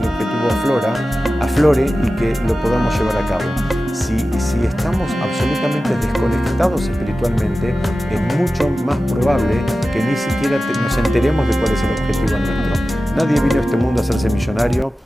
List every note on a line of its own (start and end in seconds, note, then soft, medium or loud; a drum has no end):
0.00 0.14 F1 loud
0.00 0.18 F3 medium
0.00 0.96 D#4 loud
0.00 9.84 F5 medium
0.00 kick loud
0.00 cabasa medium
0.19 0.33 G3 medium
0.19 cabasa soft
0.50 0.58 G#3 medium
0.50 kick loud
0.50 cajon slap medium
0.50 mid tom medium
0.50 cabasa medium
0.65 cabasa medium
0.82 cabasa soft
0.95 1.24 C3 medium
0.95 1.56 C#4 loud
0.95 cajon slap medium
1.11 1.27 F1 medium
1.11 cabasa medium
1.25 1.79 C2 medium
1.25 1.40 F4 medium
1.25 cross-stick medium
1.25 mid tom medium
1.25 cabasa medium
1.42 1.71 C4 loud
1.42 cajon slap soft
1.42 cabasa soft
1.57 cajon bass medium
1.57 cajon slap medium
1.73 1.86 F3 medium
1.73 cabasa medium
1.87 2.08 F1 medium
1.87 2.16 G3 medium
1.87 2.20 G#3 medium
1.87 cabasa soft
2.03 kick medium
2.03 mid tom medium
2.03 cabasa soft
2.17 3.32 F1 medium
2.17 2.47 C3 medium
2.17 2.48 C4 medium
2.35 cabasa medium
2.48 2.63 F3 medium
2.48 3.41 D#4 loud
2.48 kick loud
2.48 cabasa medium
2.64 2.78 G3 medium
2.64 cabasa soft
2.79 mid tom medium
2.95 3.03 G#3 medium
2.95 kick loud
2.95 cajon slap medium
2.95 cabasa medium
3.10 cabasa medium
3.27 cabasa soft
3.40 3.69 C3 medium
3.40 4.01 C#4 medium
3.40 cajon slap medium
3.56 3.66 F1 medium
3.56 mid tom medium
3.56 cabasa medium
3.70 3.81 F1 medium
3.70 3.85 F4 medium
3.70 cross-stick medium
3.70 cabasa medium
3.87 4.16 C4 medium
3.87 cabasa soft
4.01 4.70 C2 loud
4.01 kick medium
4.01 cajon slap medium
4.18 4.31 F3 medium
4.18 cabasa medium
4.32 4.60 F3 medium
4.32 4.61 G3 medium
4.32 mid tom medium
4.32 cabasa soft
4.49 cabasa soft
4.62 4.92 C3 medium
4.62 4.94 G#3 loud
4.62 kick medium
4.62 cajon slap soft
4.78 4.88 G#1 medium
4.78 cajon bass medium
4.78 cabasa medium
4.93 5.04 F1 medium
4.93 5.08 F3 medium
4.93 5.84 C4 loud
4.93 kick loud
4.93 cabasa medium
5.09 5.23 G3 medium
5.09 mid tom medium
5.09 cabasa soft
5.40 5.48 G#3 medium
5.40 kick loud
5.40 cajon slap medium
5.40 cabasa medium
5.55 cabasa medium
5.71 cabasa soft
5.85 6.14 C3 medium
5.85 6.72 A#3 loud
5.85 cajon slap medium
5.85 mid tom medium
6.01 6.17 F1 medium
6.01 cabasa medium
6.15 6.69 C2 loud
6.15 6.30 F4 medium
6.15 cross-stick medium
6.15 cabasa medium
6.31 6.61 C4 loud
6.31 cajon slap soft
6.31 cabasa soft
6.46 cajon bass medium
6.46 cajon slap medium
6.62 6.76 F3 medium
6.62 mid tom medium
6.62 cabasa medium
6.76 6.98 F1 medium
6.76 7.09 G3 loud
6.76 7.06 G3 medium
6.76 cabasa soft
6.93 kick medium
6.93 cabasa soft
7.07 8.22 F1 medium
7.07 7.37 C3 medium
7.07 8.90 F3 medium
7.24 cabasa medium
7.37 7.53 F3 medium
7.37 kick loud
7.37 mid tom medium
7.37 cabasa medium
7.55 7.68 G3 medium
7.55 cabasa soft
7.84 7.93 G3 medium
7.84 kick loud
7.84 cajon slap medium
7.84 cabasa medium
8.00 cabasa medium
8.15 mid tom medium
8.15 cabasa soft
8.30 8.59 C3 medium
8.30 cajon slap medium
8.46 8.56 F1 medium
8.46 cabasa medium
8.60 8.71 F1 medium
8.60 8.75 F4 medium
8.60 cross-stick medium
8.60 cabasa medium
8.77 8.89 C4 medium
8.77 cabasa soft
8.91 9.21 C2 loud
8.91 9.07 F3 loud
8.91 9.19 G3 medium
8.91 kick loud
8.91 cajon slap medium
8.91 mid tom medium
9.07 9.20 G3 medium
9.07 cabasa medium
9.21 9.54 D#1 medium
9.21 9.37 G3 loud
9.21 9.85 A#3 loud
9.21 high tom medium
9.21 cabasa medium
9.38 high tom medium
9.38 cabasa soft
9.52 9.63 F1 medium
9.52 9.68 G3 loud
9.52 kick medium
9.52 cajon slap soft
9.68 cajon bass loud
9.68 mid tom medium
9.68 cabasa medium
9.83 9.94 F1 loud
9.83 9.98 F3 medium
9.83 10.46 C4 loud
9.83 kick loud
9.83 closed hi-hat medium
9.83 cabasa medium
9.99 10.13 G3 medium
9.99 cabasa soft
10.30 10.38 G#3 medium
10.30 kick loud
10.30 closed hi-hat soft
10.30 mid tom medium
10.30 cabasa medium
10.44 11.07 C#4 loud
10.44 closed hi-hat medium
10.44 cabasa medium
10.61 cabasa soft
10.74 11.04 C3 medium
10.74 closed hi-hat soft
10.90 11.07 F1 medium
10.90 12.09 C4 medium
10.90 12.10 F4 medium
10.90 12.10 G4 loud
10.90 12.11 C5 loud
10.90 closed hi-hat soft
10.90 cabasa medium
11.05 11.59 C2 medium
11.05 12.27 C4 loud
11.05 11.20 F4 medium
11.05 cross-stick medium
11.05 closed hi-hat medium
11.05 mid tom medium
11.05 cabasa medium
11.22 11.51 C4 loud
11.22 cabasa soft
11.52 11.66 F3 medium
11.52 closed hi-hat soft
11.52 cabasa medium
11.66 11.87 F1 medium
11.66 11.96 G3 medium
11.66 closed hi-hat medium
11.66 cabasa soft
11.83 kick medium
11.83 mid tom medium
11.83 cabasa soft
11.97 13.12 F1 medium
11.97 12.26 C3 medium
11.97 closed hi-hat soft
12.11 13.31 F3 medium
12.11 13.32 A#3 medium
12.11 13.32 C#4 medium
12.11 13.33 F4 medium
12.11 closed hi-hat soft
12.11 cabasa medium
12.16 13.33 A#4 loud
12.28 12.43 F3 medium
12.28 12.91 C#4 loud
12.28 kick loud
12.28 closed hi-hat medium
12.28 cabasa medium
12.44 12.58 G3 medium
12.44 cabasa soft
12.58 mid tom medium
12.75 12.83 G#3 medium
12.75 kick loud
12.75 closed hi-hat soft
12.75 cabasa medium
12.89 14.42 A#3 loud
12.89 closed hi-hat medium
12.89 cabasa medium
13.07 cabasa soft
13.20 13.49 C3 medium
13.20 closed hi-hat soft
13.34 13.45 F1 medium
13.34 14.53 F3 loud
13.34 14.54 A#3 medium
13.34 14.55 F4 medium
13.34 14.55 A#4 loud
13.34 closed hi-hat soft
13.34 mid tom medium
13.34 cabasa medium
13.50 13.61 F1 medium
13.50 13.65 F4 medium
13.50 cross-stick medium
13.50 closed hi-hat medium
13.50 cabasa medium
13.67 13.96 C4 loud
13.67 cabasa soft
13.81 14.49 C2 loud
13.81 kick loud
13.98 14.11 F3 medium
13.98 closed hi-hat soft
13.98 cabasa medium
14.12 14.41 G3 medium
14.12 closed hi-hat medium
14.12 mid tom medium
14.12 cabasa medium
14.29 cabasa soft
14.42 14.71 C3 medium
14.42 kick medium
14.42 closed hi-hat soft
14.56 14.68 G#1 medium
14.56 14.82 D#3 medium
14.56 14.82 A#3 medium
14.56 14.82 D#4 medium
14.56 closed hi-hat soft
14.56 cabasa medium
14.61 14.82 G#5 medium
14.73 14.82 F1 medium
14.73 14.82 F3 medium
14.73 14.82 G#3 loud
14.73 kick loud
14.73 closed hi-hat medium
14.73 cabasa medium